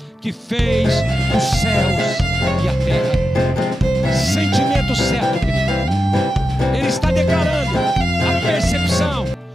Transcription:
0.59 fingered electric bass F1, kick
0.64 violin C5
0.71 snare
0.84 nylon-string guitar C3 F3 G#3 C4, snare
0.89 violin E5
1.06 fingered electric bass C2, snare
1.11 violin F5
1.19 snare
1.30 nylon-string guitar C3 F3 G#3 C4, snare
1.34 violin G5
1.42 snare
1.47 violin G5
1.53 fingered electric bass F1, violin F5, kick
1.74 nylon-string guitar C3 F3 G#3 C4, snare
1.97 nylon-string guitar C3 F3 G#3 C4, violin E5, snare
2.09 snare
2.20 fingered electric bass F1, violin F5, kick
2.32 snare
2.41 nylon-string guitar C3 F3 G#3 C4, snare
2.47 violin C#5
2.57 snare
2.66 fingered electric bass C2, violin C5, snare
2.79 snare
2.90 nylon-string guitar C3 F3 G#3 C4, snare
3.03 snare
3.13 fingered electric bass F1, kick
3.35 nylon-string guitar C3 F3 G#3 C4, snare
3.56 nylon-string guitar C3 F3 G#3 C4
3.60 snare
3.71 snare
3.81 fingered electric bass C2, violin C5, kick
3.94 snare
4.03 nylon-string guitar C3 E3 G3 C4, violin E5, snare
4.19 snare
4.28 fingered electric bass G2, violin F5, snare
4.42 snare
4.52 nylon-string guitar C3 E3 G3 C4, violin G5, snare
4.65 snare
4.75 fingered electric bass C2, violin F5, kick
4.98 nylon-string guitar C3 E3 G3 C4, snare
5.21 nylon-string guitar C3 E3 G3 C4, violin G5, snare
5.31 snare
5.36 violin F5
5.42 fingered electric bass C2, violin E5, kick
5.55 snare
5.67 nylon-string guitar C3 E3 G3 C4, violin F5, snare
5.88 fingered electric bass G2, violin G5, snare
6.13 nylon-string guitar C3 E3 G3 C4, snare
6.36 fingered electric bass C2, kick
6.48 snare
6.59 nylon-string guitar C3 E3 G3 C4, snare
6.81 nylon-string guitar C3 E3 G3 C4, snare
7.03 fingered electric bass F2, violin C5, kick
7.16 snare
7.27 nylon-string guitar C3 F3 G#3 C4, violin E5, snare
7.40 snare
7.50 fingered electric bass C2, violin F5, snare
7.63 snare
7.73 nylon-string guitar C3 F3 G#3 C4, snare
7.78 violin G5
7.85 snare
7.96 fingered electric bass F2, kick
8.00 violin F5
8.19 nylon-string guitar C3 F3 G#3 C4, snare
8.41 nylon-string guitar C3 F3 G#3, snare
8.45 nylon-string guitar C4, violin E5
8.53 snare
8.63 fingered electric bass F2, violin F5, kick
8.76 snare
8.88 nylon-string guitar C3 F3 G#3 C4, violin C#5, snare
8.99 snare
9.11 fingered electric bass C2, violin C5, snare
9.25 snare

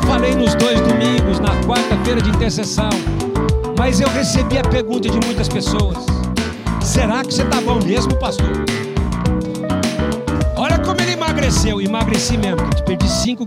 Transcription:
0.02 slap bass B1, tine electric piano B3 D4 F#4 A4, clean electric guitar B3, shakuhachi D5, kick, closed hi-hat
0.18 closed hi-hat
0.31 muted clean electric guitar stroke, closed hi-hat
0.46 slap bass D2, clean electric guitar D4, closed hi-hat
0.60 muted clean electric guitar stroke, snare, closed hi-hat, tambourine
0.75 slap bass B1, tine electric piano B3 D4 F#4 A4, horn section B3 A4 D5
0.89 slap bass B2, tine electric piano B3 D4 F#4 A4, clean electric guitar B3, closed hi-hat
1.05 horn section B3 A4 D5, clean electric guitar D4, closed hi-hat
1.18 slap bass D2, tine electric piano C4 E4 F#4 C5, muted clean electric guitar stroke, kick, closed hi-hat
1.33 clean electric guitar B3, closed hi-hat
1.47 slap bass B1, horn section A3 F#4 C5, clean electric guitar B3, kick, closed hi-hat
1.62 closed hi-hat
1.75 clean electric guitar A3, horn section A3 F#4 C5, snare, closed hi-hat, tambourine
1.91 slap bass C2
2.04 slap bass D2, muted clean electric guitar stroke, closed hi-hat
2.20 slap bass D#2, clean electric guitar F#3, kick, closed hi-hat
2.33 slap bass E1, tine electric piano G3 D4 F#4, clean electric guitar E4, kick, closed hi-hat
2.63 muted clean electric guitar stroke, closed hi-hat
2.77 slap bass B1, clean electric guitar D4, closed hi-hat
2.91 tine electric piano E4, muted clean electric guitar stroke, snare, closed hi-hat, tambourine
3.06 slap bass G1
3.20 clean electric guitar B3, tine electric piano G4, closed hi-hat
3.35 slap bass A1, clean electric guitar D4, tine electric piano A4, closed hi-hat
3.49 muted clean electric guitar stroke, kick, closed hi-hat
3.64 clean electric guitar B3, closed hi-hat
3.77 slap bass B1, clean electric guitar B3, tine electric piano B4, kick, closed hi-hat
3.93 closed hi-hat
4.06 slap bass E2, tine electric piano E5, snare, closed hi-hat, tambourine
4.21 closed hi-hat
4.35 slap bass A1, clean electric guitar D4, tine electric piano D5, kick, open hi-hat
4.50 slap bass D#1, tine electric piano B4, closed hi-hat
4.64 slap bass E1, clean electric guitar E4, tine electric piano A4, kick, closed hi-hat
4.93 tine electric piano G3 D4 F#4 G4, muted clean electric guitar stroke, closed hi-hat
5.08 slap bass B1, clean electric guitar D4, tine electric piano B4, closed hi-hat
5.22 muted clean electric guitar stroke, snare, closed hi-hat, tambourine
5.37 slap bass G1
5.51 clean electric guitar B3, closed hi-hat
5.66 slap bass A1, clean electric guitar D4, closed hi-hat
5.80 muted clean electric guitar stroke, kick, closed hi-hat
5.95 clean electric guitar B3, closed hi-hat
6.08 slap bass B1, clean electric guitar B3, kick, closed hi-hat
6.24 closed hi-hat
6.36 slap bass E2, clean electric guitar A3, snare, closed hi-hat, tambourine
6.53 closed hi-hat
6.66 slap bass A1, muted clean electric guitar stroke, open hi-hat
6.81 slap bass G#1, clean electric guitar G3, closed hi-hat
6.95 slap bass A1, tine electric piano G3 B3 C4 D4 D5, clean electric guitar A3, kick, closed hi-hat
7.14 tine electric piano B4
7.24 muted clean electric guitar stroke, closed hi-hat
7.34 tine electric piano B4
7.39 slap bass D2, clean electric guitar G3, closed hi-hat
7.52 tine electric piano A4, muted clean electric guitar stroke, snare, closed hi-hat, tambourine
7.68 slap bass B1, tine electric piano B4
7.81 tine electric piano G3 B3 C4 D4, clean electric guitar G3, closed hi-hat
7.91 tine electric piano G4
7.97 slap bass C2, clean electric guitar A3, closed hi-hat
8.10 tine electric piano C5, muted clean electric guitar stroke, kick, closed hi-hat
8.26 clean electric guitar G3, tine electric piano B4, closed hi-hat
8.39 slap bass D2, clean electric guitar G3, kick, closed hi-hat
8.48 tine electric piano G4
8.54 closed hi-hat
8.67 slap bass A2, snare, closed hi-hat, tambourine
8.83 closed hi-hat
8.97 slap bass B1, clean electric guitar A3, kick, open hi-hat
9.12 slap bass A#1, closed hi-hat
9.25 slap bass B1, tine electric piano F#3 A3 D#4 B4, clean electric guitar B3, kick, closed hi-hat
9.41 closed hi-hat
9.54 muted clean electric guitar stroke, closed hi-hat
9.64 tine electric piano D#5
9.70 slap bass F#2, clean electric guitar B3, closed hi-hat
9.83 muted clean electric guitar stroke, snare, closed hi-hat, tambourine
9.99 slap bass D2, tine electric piano B4
10.12 clean electric guitar A3, closed hi-hat
10.27 slap bass D#2, clean electric guitar D4, closed hi-hat
10.40 tine electric piano D#5, muted clean electric guitar stroke, kick, closed hi-hat
10.57 clean electric guitar B3, closed hi-hat
10.69 slap bass F#2, tine electric piano F#3 A3 D#4, clean electric guitar B3, kick, closed hi-hat
10.79 tine electric piano D5
10.86 closed hi-hat
10.98 slap bass B2, clean electric guitar A3, snare, closed hi-hat, tambourine
11.18 tine electric piano D#5
11.27 slap bass D#2, muted clean electric guitar stroke, closed hi-hat
11.43 slap bass D#2, clean electric guitar F#3, kick, closed hi-hat
11.56 slap bass E1, tine electric piano F#3 G3 D4, clean electric guitar E4, kick, closed hi-hat
11.86 tine electric piano D5, muted clean electric guitar stroke, closed hi-hat
12.00 slap bass B1, clean electric guitar D4, closed hi-hat
12.14 tine electric piano B4, muted clean electric guitar stroke, snare, closed hi-hat, tambourine
12.29 slap bass G1
12.43 clean electric guitar B3, closed hi-hat
12.53 tine electric piano B4
12.58 slap bass A1, clean electric guitar D4, closed hi-hat
12.72 tine electric piano D5, muted clean electric guitar stroke, kick, closed hi-hat
12.87 clean electric guitar B3, closed hi-hat
13.00 slap bass B1, clean electric guitar B3, kick, closed hi-hat
13.10 tine electric piano E5
13.16 closed hi-hat

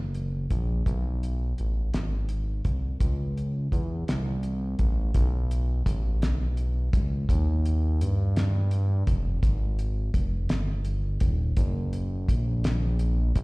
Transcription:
Already playing: analog synth bass F#1
0.15 closed hi-hat
0.50 analog synth bass A#1, kick, closed hi-hat
0.86 analog synth bass B1, kick, closed hi-hat
1.23 closed hi-hat
1.58 analog synth bass A1, closed hi-hat
1.94 analog synth bass G#1, snare, closed hi-hat
2.29 closed hi-hat
2.65 analog synth bass C2, kick, closed hi-hat
3.00 analog synth bass C#2, kick, closed hi-hat
3.37 closed hi-hat
3.72 analog synth bass E2, kick, closed hi-hat
4.08 analog synth bass C2, snare, closed hi-hat
4.43 closed hi-hat
4.79 analog synth bass A1, kick, closed hi-hat
5.14 analog synth bass B1, kick, closed hi-hat
5.51 closed hi-hat
5.86 analog synth bass A1, kick, closed hi-hat
6.22 analog synth bass B1, snare, closed hi-hat
6.57 closed hi-hat
6.93 analog synth bass C#2, kick, closed hi-hat
7.29 analog synth bass D#2, kick, closed hi-hat
7.66 closed hi-hat
8.01 analog synth bass G2, closed hi-hat
8.36 snare, closed hi-hat
8.71 closed hi-hat
9.07 analog synth bass F1, kick, closed hi-hat
9.43 analog synth bass G#1, kick, closed hi-hat
9.79 closed hi-hat
10.14 analog synth bass F1, kick, closed hi-hat
10.49 analog synth bass G1, snare, closed hi-hat
10.85 closed hi-hat
11.20 analog synth bass D#1, kick, closed hi-hat
11.57 analog synth bass F#1, kick, closed hi-hat
11.93 closed hi-hat
12.28 analog synth bass A#1, kick, closed hi-hat
12.64 snare, closed hi-hat
12.99 closed hi-hat
13.35 analog synth bass A#1, kick, closed hi-hat

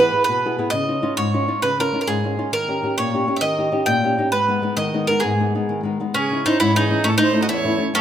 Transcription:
Already playing: nylon-string guitar E3, mandolin B4
0.00 nylon-string guitar B3 E4 G#4
0.12 nylon-string guitar B3 E4 G#4
0.24 mandolin B4
0.29 nylon-string guitar B2
0.46 nylon-string guitar B3 E4 G#4
0.58 nylon-string guitar B3 E4 G#4
0.70 nylon-string guitar C#3, mandolin D#5
0.88 nylon-string guitar C#4 D#4 F4
1.02 nylon-string guitar C#4 D#4 F4
1.17 nylon-string guitar G#2, mandolin C#5
1.34 nylon-string guitar C#4 D#4 F4
1.48 nylon-string guitar C#4 D#4 F4
1.62 nylon-string guitar C#3, mandolin B4
1.79 nylon-string guitar C#4 D#4 F4, mandolin A#4
1.93 nylon-string guitar C#4 D#4 F4
2.01 mandolin A#4
2.07 nylon-string guitar G#2, mandolin G#4
2.24 nylon-string guitar C#4 D#4 F4
2.37 nylon-string guitar C#4 D#4 F4
2.52 nylon-string guitar D#3, mandolin A#4
2.68 nylon-string guitar C#4 D#4 G4
2.83 nylon-string guitar C#4 D#4 G4
2.98 nylon-string guitar A#2, mandolin C#5
3.13 nylon-string guitar C#4 D#4 G4
3.27 nylon-string guitar C#4 D#4 G4
3.36 mandolin E5
3.41 nylon-string guitar D#3, mandolin D#5
3.58 nylon-string guitar C#4 D#4 G4
3.72 nylon-string guitar C#4 D#4 G4
3.86 nylon-string guitar A#2, mandolin G5
4.03 nylon-string guitar C#4 D#4 G4
4.18 nylon-string guitar C#4 D#4 G4
4.32 nylon-string guitar G#2, mandolin B4
4.48 nylon-string guitar G#3 B3 D#4
4.62 nylon-string guitar G#3 B3 D#4
4.77 nylon-string guitar D#3, mandolin D#5
4.94 nylon-string guitar G#3 B3 D#4
5.07 nylon-string guitar G#3 B3 D#4, mandolin A#4
5.20 mandolin G#4
5.24 nylon-string guitar G#2
5.39 nylon-string guitar G#3 B3 D#4
5.55 nylon-string guitar G#3 B3 D#4
5.69 nylon-string guitar D#3
5.83 nylon-string guitar G#3 B3 D#4
6.00 nylon-string guitar G#3 B3 D#4
6.14 nylon-string guitar C#3, mandolin C#4, violin G#4
6.31 nylon-string guitar C#4 D#4 E4
6.46 nylon-string guitar C#4 D#4 E4, mandolin D#4, violin C5
6.60 nylon-string guitar G#2, mandolin E4, violin C#5
6.75 nylon-string guitar E3 C#4 D#4, mandolin D#4, violin G#4
6.90 nylon-string guitar C#4 D#4 E4
7.04 nylon-string guitar A2, mandolin C#4, violin A4
7.18 nylon-string guitar A3 C#4 E4, mandolin D#4
7.23 violin C5
7.33 nylon-string guitar A3 C#4 E4
7.42 mandolin F#4, violin D#5
7.49 nylon-string guitar E2, mandolin E4, violin C#5
7.64 nylon-string guitar A3 C#4 E4
7.78 nylon-string guitar A3 C#4 E4
7.94 nylon-string guitar F#2, mandolin C#4, violin A4

